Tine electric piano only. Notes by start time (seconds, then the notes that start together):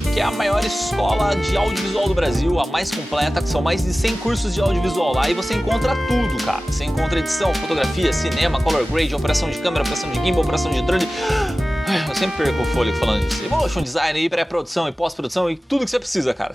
0.04 A#3 D4 F4 A4
0.91 A#3 D4 F4 G4
1.19 C4 D4 F4 A4
2.24 C4 D4 F4 A4
2.34 A#3 D4 D#4 G4
3.21 A#3 D4 D#4 G4
3.50 A#3 D4 F4 F#4
3.58 G4
4.08 A#5
4.37 F5
4.55 A#3 D4 F4 G4
4.66 A#3 D4 F4 A4
5.52 A#3 D4 F4 A4
5.81 C4 D4 F4 A4
6.86 C4 D4 F4 A4
6.96 A#3 D#4 G4 D5
7.83 A#3 D4 D#4 A4
8.12 A#3 F4 G4 D5
9.17 A#3 D4 F4 G4
9.27 A#3 D4 F4 A4
10.13 A#3 D4 F4 G4
10.43 C4 D4 F4 G4
10.51 A4
11.48 C4 D4 F4 A4
11.58 A#3 D#4 G4 D5
12.44 A#3 D4 D#4 A4
12.74 A#3 D4 F4 G4
13.79 A#3 D4 F4 G4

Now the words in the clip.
que é a maior escola de audiovisual do Brasil, a mais completa. São mais de 100 cursos de audiovisual lá e você encontra tudo, cara. Você encontra edição, fotografia, cinema, color grade, operação de câmera, operação de gimbal, operação de drone Eu sempre perco o fôlego falando disso. E motion design e pré-produção e pós-produção e tudo que você precisa, cara.